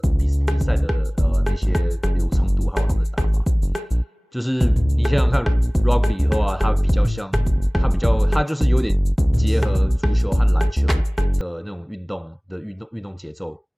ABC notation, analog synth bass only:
X:1
M:4/4
L:1/16
Q:"Swing 16ths" 1/4=105
K:Dbmix
V:1 name="Analog synth bass" clef=bass
D,,6 z2 G,,,3 A,,, z2 G,,,2 | G,,,3 A,,,2 z A,,,2 z G,,, z B,,, z4 | D,,3 C,,3 B,,,2 A,,,3 D,,2 z G,,,2- | G,,,2 z G,,,3 F,,,2 G,,,3 z B,,,2 G,,,2 |
D,,3 C,,3 B,,,2 A,,,3 D,,2 z G,,,2 |]